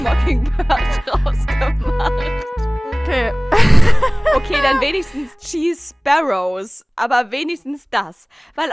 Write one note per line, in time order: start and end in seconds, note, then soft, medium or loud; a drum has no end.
0.00 0.42 G#4 loud
0.06 0.27 B1 loud
0.06 0.27 B3 medium
0.06 0.27 D#4 medium
0.06 0.28 G#4 medium
0.30 0.41 G#1 medium
0.43 0.74 E1 loud
0.77 0.99 E1 medium
0.77 0.98 B3 medium
0.77 0.99 D#4 medium
0.77 0.99 G#4 medium
1.13 1.46 F#1 loud
1.48 1.81 G#1 medium
1.48 1.69 C#4 medium
1.48 1.70 E4 loud
1.48 1.70 A4 medium
1.85 2.39 F#1 loud
1.85 2.60 B4 loud
2.20 2.41 C#4 medium
2.20 2.42 E4 medium
2.20 2.42 A4 medium
2.44 muted clean electric guitar stroke soft
2.56 2.77 A1 medium
2.56 2.94 A4 medium
2.92 3.12 C#2 loud
2.92 3.13 C#4 medium
2.92 3.13 E4 loud
2.92 3.14 A4 loud
2.92 3.64 B4 loud
3.15 3.26 A1 medium
3.29 3.60 F#1 loud
3.62 3.84 F#1 medium
3.62 3.83 C#4 medium
3.62 3.84 E4 medium
3.62 3.84 A4 loud
3.62 4.03 A4 medium
3.99 4.31 E1 loud
3.99 6.50 G#4 medium
4.34 4.67 F#1 medium
4.34 4.55 B3 medium
4.34 4.55 D#4 medium
4.34 4.56 G#4 loud
4.71 5.25 E1 loud
5.06 5.27 B3 medium
5.06 5.27 D#4 medium
5.06 5.27 G#4 medium
5.29 muted clean electric guitar stroke soft
5.42 5.62 G#1 medium
5.78 5.98 B1 medium
5.78 5.98 B3 medium
5.78 5.99 D#4 medium
5.78 5.99 G#4 medium
6.00 6.12 G#1 medium
6.14 6.46 E1 medium
6.49 6.70 F#1 medium
6.49 6.70 B3 medium
6.49 6.70 D#4 medium
6.49 6.70 G#4 medium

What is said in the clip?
Mockingbird rausgemacht. Okay. Okay, dann wenigstens Cheese Sparrows. Aber wenigstens das. Weil